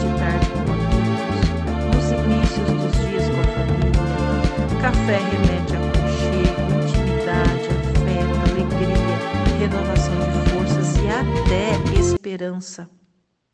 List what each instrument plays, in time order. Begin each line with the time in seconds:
Already playing: fingered electric bass D2, tonewheel organ D3 C4 F4 A4, string section A3 F4 C5
0.05 snare, closed hi-hat
0.16 fingered electric bass D2, closed hi-hat, muted conga
0.30 closed hi-hat, high conga
0.42 kick, snare, muted conga
0.54 fingered electric bass D2, closed hi-hat, high conga
0.66 fingered electric bass A1, tonewheel organ E3 C#4 G4, string section A3 G4 C#5, closed hi-hat, muted conga, high conga, low conga
0.80 closed hi-hat
0.92 fingered electric bass A2, kick, closed hi-hat, muted conga
1.05 closed hi-hat
1.17 closed hi-hat, muted conga
1.30 fingered electric bass G2, closed hi-hat
1.43 fingered electric bass E2, kick, snare
1.57 closed hi-hat
1.66 fingered electric bass D2, tonewheel organ D3 C4 F4, string section A3 F4 D5, closed hi-hat, muted conga, low conga
1.81 closed hi-hat
1.92 fingered electric bass D2, kick, closed hi-hat, low conga
2.05 closed hi-hat
2.17 fingered electric bass D2, closed hi-hat, muted conga
2.31 closed hi-hat, high conga
2.43 kick, snare, muted conga
2.56 fingered electric bass D2, closed hi-hat, high conga
2.68 fingered electric bass D3, closed hi-hat, muted conga, high conga, low conga
2.81 closed hi-hat
2.93 fingered electric bass C2, tonewheel organ A#3 E4, string section A#3 A4 E5, kick, closed hi-hat
3.06 closed hi-hat
3.18 fingered electric bass D2, closed hi-hat, muted conga
3.32 fingered electric bass C3, closed hi-hat
3.44 kick, high tom
3.57 fingered electric bass C2
3.69 fingered electric bass D2, mid tom, low conga
3.82 fingered electric bass C2, floor tom
3.93 fingered electric bass D2, tonewheel organ C4 F4, string section D4 C5 F5, kick, closed hi-hat, low conga
4.06 snare, closed hi-hat
4.18 fingered electric bass D2, closed hi-hat, muted conga
4.32 closed hi-hat, high conga
4.44 kick, snare, muted conga
4.57 fingered electric bass D2, closed hi-hat, high conga
4.68 fingered electric bass A1, tonewheel organ E3 C#4 G4, string section A3 G4 C#5, closed hi-hat, muted conga, high conga, low conga
4.82 closed hi-hat
4.94 fingered electric bass A2, kick, closed hi-hat, muted conga
5.07 closed hi-hat
5.20 closed hi-hat
5.32 fingered electric bass G2, closed hi-hat
5.44 fingered electric bass E2, kick, snare, muted conga
5.58 closed hi-hat
5.68 fingered electric bass D2, tonewheel organ D3 C4 F4, string section A3 F4 D5, closed hi-hat, muted conga, low conga
5.83 closed hi-hat
5.94 fingered electric bass D2, kick, closed hi-hat, muted conga, low conga
6.07 snare, closed hi-hat
6.19 fingered electric bass D2, closed hi-hat
6.32 closed hi-hat, high conga
6.44 kick, snare, muted conga
6.57 fingered electric bass D2, closed hi-hat, high conga
6.69 fingered electric bass D3, closed hi-hat, high conga, low conga
6.82 closed hi-hat
6.94 fingered electric bass C2, string section A#3 A4 E5, tonewheel organ A#3 E4, kick, closed hi-hat
7.07 closed hi-hat
7.20 closed hi-hat, muted conga
7.33 fingered electric bass D2, closed hi-hat
7.45 fingered electric bass C3, kick, snare
7.59 closed hi-hat
7.70 fingered electric bass C2, closed hi-hat, muted conga, low conga
7.83 fingered electric bass C2, closed hi-hat
7.95 fingered electric bass D2, string section A3 F4 C5, tonewheel organ C4 F4, kick, closed hi-hat, low conga
8.08 snare, closed hi-hat
8.20 fingered electric bass D2, closed hi-hat, muted conga
8.34 closed hi-hat, high conga
8.46 kick, snare
8.58 fingered electric bass D2, closed hi-hat, high conga
8.70 fingered electric bass A1, tonewheel organ E3 C#4 G4, string section A3 G4 C#5, closed hi-hat, high conga, low conga
8.83 closed hi-hat
8.95 fingered electric bass A2, kick, closed hi-hat, muted conga
9.08 closed hi-hat
9.21 closed hi-hat
9.33 fingered electric bass G2, closed hi-hat
9.46 fingered electric bass E2, kick, snare, muted conga
9.60 closed hi-hat
9.71 fingered electric bass D2, tonewheel organ D3 F3 C4 F4, string section A3 F4 D5, closed hi-hat, muted conga, low conga
9.85 closed hi-hat
9.96 fingered electric bass D2, kick, closed hi-hat, muted conga, low conga
10.09 snare, closed hi-hat
10.21 fingered electric bass D2, closed hi-hat, muted conga
10.34 closed hi-hat, high conga
10.46 kick, snare
10.59 fingered electric bass D2, closed hi-hat, high conga
10.70 fingered electric bass D3, closed hi-hat, muted conga, high conga, low conga
10.84 closed hi-hat
10.94 fingered electric bass C2, string section G3 E4 A#4, tonewheel organ A#3 E4, kick, snare, muted conga
11.10 snare
11.20 fingered electric bass D2, muted conga
11.34 fingered electric bass A#1, snare
11.45 fingered electric bass G1, kick, snare, muted conga
11.70 fingered electric bass F1, snare, muted conga, low conga
11.84 fingered electric bass G1, snare
11.95 fingered electric bass F1, tonewheel organ C3 F3 A3 E5, string section A3 F4 C5, alto flute F4, kick, closed hi-hat, muted conga
12.09 closed hi-hat